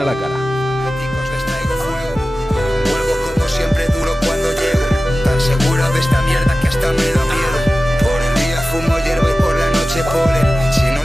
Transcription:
Already playing: D4 E4
0.02 C2 G4
0.86 C5
1.70 B3 C4 E4 B4
2.15 A4
2.55 G2 B4
3.40 D5
3.44 C5
3.52 D5
4.22 B3 D4 G4 D5
5.05 C3 B4
5.52 C5
5.64 B4
5.70 A4
5.80 B4 D5
5.90 C5
6.72 G3 C4 E4 B4
7.15 C5
7.53 B2 D5
8.35 E5
8.57 F5
8.61 E5
8.84 D5
8.89 E5
9.15 B3 D4 G4 D5
9.90 F5
9.95 C3 E5

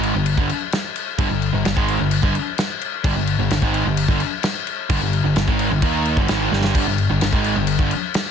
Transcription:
Already playing: G#1 G#2 D#3 G#3
0.03 crash
0.14 G1 G2 D3
0.26 crash
0.38 G1 G2 D3, kick
0.49 crash
0.72 snare, crash
0.96 crash
1.18 G1 G2 D3, kick, crash
1.30 G1 G2 D3
1.42 crash
1.54 G1 G2 D3
1.65 G1 G2 D3, snare, crash
1.76 G#1 G#2 D#3 G#3, kick
1.88 crash
2.00 G1 G2 D3
2.11 crash
2.23 G1 G2 D3, kick
2.35 crash
2.58 snare, crash
2.81 crash
3.04 G1 G2 D3, kick, crash
3.15 G1 G2 D3
3.27 crash
3.38 G1 G2 D3
3.50 G1 G2 D3, snare, crash
3.62 G#1 G#2 D#3 G#3, kick
3.74 crash
3.86 G1 G2 D3
3.97 crash
4.08 G1 G2 D3, kick
4.20 crash
4.43 snare, crash
4.67 crash
4.90 G1 G2 D3, kick, crash
5.01 G1 G2 D3
5.13 crash
5.24 G1 G2 D3
5.36 G1 G2 D3, snare, crash
5.48 G#1 G#2 D#3 G#3, kick
5.59 crash
5.71 G1 G2 D3
5.82 D#2 D#3 A#3 D#4, kick, crash
6.05 crash
6.17 G1 G2 D3, kick
6.28 G#1 G#2 D#3 G#3, snare, crash
6.51 G1 G2 D3 G3, snare
6.64 snare
6.75 G1 G2 D3, kick, crash
6.86 G1 G2 D3
6.98 crash
7.10 G1 G2 D3
7.21 G1 G2 D3, snare, crash
7.33 G#1 G#2 D#3 G#3, kick
7.44 crash
7.56 G1 G2 D3
7.67 crash
7.79 G1 G2 D3, kick
7.91 crash
8.14 snare, crash

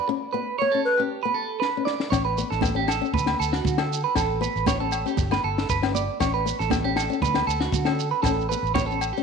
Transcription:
0.08 C#4, muted clean electric guitar stroke
0.33 B3 B4
0.58 B3 C#5
0.72 C#4 A4
0.85 B4
0.98 C#4 G4
1.23 B3 B4
1.34 A4
1.60 B4, snare
1.77 C#4
1.85 D5, snare
2.00 snare
2.10 A1 C#4 C#5, kick, snare, muted conga, low agogo, shekere
2.25 B4
2.38 B3, shekere
2.50 A1 A4, snare, shekere
2.61 B3, kick, snare, high conga, low agogo, shekere
2.75 C#4 G4
2.88 A4, snare, muted conga, low agogo, shekere
3.02 C#4, shekere
3.14 D2 B4, kick, muted conga, high conga
3.18 shekere
3.26 B3, snare, low agogo
3.39 D2 A4, muted conga, shekere
3.53 F#4, snare, shekere
3.64 D3, kick, snare, high conga, shekere
3.78 A4, muted nylon-string guitar stroke, snare, low agogo
3.93 shekere
4.04 B4
4.15 A1 A4, muted nylon-string guitar stroke, kick, snare, muted conga, low agogo, shekere
4.41 B3 B4, shekere
4.56 A1, shekere
4.66 B3 C#5, kick, snare, high conga, low agogo, shekere
4.80 C#4 A4
4.92 muted conga, low agogo, shekere
5.06 C#4 G4, shekere
5.17 G1, kick, snare, muted conga, high conga, low conga, shekere
5.31 B3 B4, snare, low agogo, shekere
5.44 G1 A4
5.58 snare, shekere
5.69 G1 B4, kick, snare, shekere
5.82 C#4, snare, low agogo
5.95 D5, high conga, shekere
6.20 A1 C#4 C#5, kick, snare, muted conga, low agogo, shekere
6.34 B4
6.46 B3, shekere
6.59 A1 A4, snare, shekere
6.70 B3, kick, snare, high conga, low agogo, shekere
6.84 C#4 G4
6.96 A4, snare, muted conga, low agogo, shekere
7.10 C#4, shekere
7.22 D2 B4, kick, snare, muted conga, high conga, shekere
7.34 B3, snare, low agogo, shekere
7.47 D2 A4, muted conga, shekere
7.61 F#4, snare, shekere
7.71 D3, kick, snare, high conga, shekere
7.85 C#4 A4, snare, low agogo
8.00 shekere
8.11 B4
8.23 A1 C#4 A4, kick, snare, muted conga, low agogo, shekere
8.41 shekere
8.49 B3 B4, shekere
8.63 A1, shekere
8.74 B3 C#5, kick, snare, high conga, low agogo, shekere
8.86 A4
8.91 C#4, shekere
9.01 muted conga, low agogo, shekere
9.13 G4, shekere
9.18 C#4

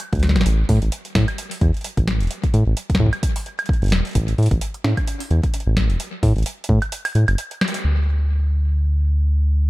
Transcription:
0.00 closed hi-hat
0.13 D2, kick, closed hi-hat
0.15 closed hi-hat
0.19 snare, closed hi-hat
0.23 closed hi-hat
0.27 snare, closed hi-hat
0.31 closed hi-hat
0.36 A1, snare, closed hi-hat
0.41 snare
0.46 A1, closed hi-hat
0.69 A2, kick, open hi-hat
0.82 A1, closed hi-hat
0.92 closed hi-hat
1.05 closed hi-hat
1.15 A2, kick, snare, closed hi-hat
1.28 closed hi-hat, high woodblock
1.38 closed hi-hat
1.51 open hi-hat
1.61 E2, kick, closed hi-hat
1.74 closed hi-hat
1.77 closed hi-hat
1.81 closed hi-hat
1.84 closed hi-hat
1.97 A1, kick, closed hi-hat
2.08 snare, closed hi-hat
2.20 E1, closed hi-hat
2.23 closed hi-hat
2.27 closed hi-hat
2.31 closed hi-hat
2.44 kick, closed hi-hat
2.54 A2, closed hi-hat
2.67 A1
2.77 closed hi-hat
2.90 kick, closed hi-hat
2.95 kick, snare
3.00 A2, kick
3.06 kick
3.13 closed hi-hat, high woodblock
3.23 kick, closed hi-hat
3.36 open hi-hat
3.46 closed hi-hat
3.59 closed hi-hat, high woodblock
3.66 kick, closed hi-hat
3.73 closed hi-hat
3.82 G1, closed hi-hat
3.84 closed hi-hat
3.86 closed hi-hat
3.88 closed hi-hat
3.90 snare, closed hi-hat
3.92 E1, closed hi-hat
4.05 closed hi-hat
4.07 closed hi-hat
4.09 closed hi-hat
4.11 closed hi-hat
4.13 A1, kick, closed hi-hat
4.15 closed hi-hat
4.28 closed hi-hat
4.38 A2, open hi-hat
4.43 open hi-hat
4.46 open hi-hat
4.51 A1, kick, closed hi-hat
4.61 closed hi-hat
4.74 closed hi-hat
4.84 A2, snare
4.97 kick, closed hi-hat, high woodblock
5.07 closed hi-hat
5.20 open hi-hat
5.31 E2, closed hi-hat
5.43 kick, closed hi-hat
5.54 closed hi-hat
5.60 closed hi-hat
5.67 A1
5.77 kick, snare
5.90 E1, closed hi-hat
6.00 closed hi-hat
6.23 A2, kick, open hi-hat
6.36 A1, closed hi-hat
6.38 closed hi-hat
6.43 closed hi-hat
6.46 closed hi-hat
6.64 closed hi-hat
6.69 A2, kick
6.82 closed hi-hat, high woodblock
6.92 closed hi-hat
7.05 open hi-hat, high woodblock
7.15 A2, closed hi-hat
7.28 G1, closed hi-hat, high woodblock
7.38 closed hi-hat
7.51 closed hi-hat
7.61 snare, high woodblock
7.68 closed hi-hat
7.74 closed hi-hat
7.84 D2

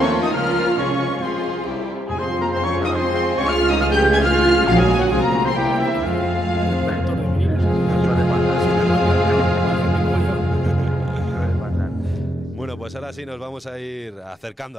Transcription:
Already playing: D#2 F3 A3 C4 F4 A4
0.01 C#4 C#5 C#6
0.23 D#4 D#5 D#6
0.33 C#2 F3 A#3 C#4 F4 A#4 F5 F6
0.77 C2 C3 F3 G#3 C#4 F4 G#4 C#5 C#6
1.20 F3 G#3 C4 F4 G#4 C5 C6
1.64 C2 G3 C4 E4 G4
2.09 F2 F3 G#3 C4 F4 G#4 G#5
2.19 C4 C5 C6
2.41 A#3 A#4 A#5
2.52 C4 C5 C6
2.63 C#4 C#5 C#6
2.84 D#4 D#5 D#6
2.94 C4 C5 C6
3.38 C#2 G#3 C#4 G#4 C#5 C#6
3.48 F4 F5 F6
3.70 D#4 D#5 D#6
3.80 F4 F5 F6
3.91 G4 G5 G6
4.12 G#4 G#5 G#6
4.23 F4 F5 F6
4.67 A#1 F3 A#3 C#4 F4 F#4 F5
4.77 G#3 G#4 G#5
5.00 F#3 F#4 F#5
5.11 C2 G#3 C4 F4 G#4 G#5
5.22 A#3 A#4 A#5
5.45 C4 C5 C6
5.56 G3 A#3 E4 G4 G5
5.80 E3 E4 E5
6.03 F2 F3 G#3 F4 G#4 F5
6.13 F2
6.22 F2
6.30 F2
6.38 F2
6.47 F2
6.54 F2 G#3
6.64 F2 C4
6.81 F2
6.90 F2 A#3
7.00 F2
7.04 F2 C4
7.17 F2 C#4
7.26 F2
7.35 F2
7.43 F2 D#4
7.57 F2 F3 G#3 C4 F4 G#4 F5
7.64 F2
7.72 F2
7.79 F2
7.86 F2
7.94 F2
8.01 F2
8.08 F2
8.15 F2
8.22 F2
8.30 F2
8.37 F2
8.45 F2
8.52 F2
8.58 F2
8.65 F2
8.73 F2
8.79 F2
8.87 F2
8.94 F2
9.01 F2
9.08 F2
9.15 F2
9.23 F2
9.29 F2
9.37 F2
9.43 F2
9.51 F2
9.57 F2
9.65 F2
9.71 F2
9.78 F2
9.85 F2
9.92 F2
9.99 F2
10.06 F2
10.13 F2
10.20 F2
10.27 F2
10.34 F2
10.40 F2
10.48 F2
10.55 F2
10.63 F2
10.70 F2
10.78 F2
10.85 F2
10.92 F2
10.99 F2
11.07 F2
11.14 F2
11.21 F2
11.28 F2
11.36 F2
11.43 F2
11.50 F2
11.57 F2
11.64 F2
11.71 F2
11.78 F2
11.85 F2
11.92 F2
11.99 F2
12.05 F2
12.13 F2

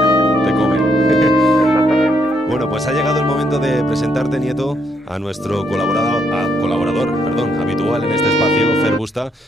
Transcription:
Already playing: C2 A3 C4 D#4 D#5
0.34 D5
0.75 A3 D#4 C5
1.62 C4 A4
1.85 A#4
2.07 G4
2.31 A4
2.53 D2 A3 D4 G4
3.46 F#4
5.33 G1 G3 A#3 D4 D5
6.69 F4
7.13 G4
8.01 C4 D#4 A#4
8.88 C5

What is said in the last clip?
del tren. Te comen. Exactamente. Bueno, pues ha llegado el momento de presentarte, Nieto, a nuestro colaborador, a- colaborador perdón, habitual en este espacio, Fer Busta,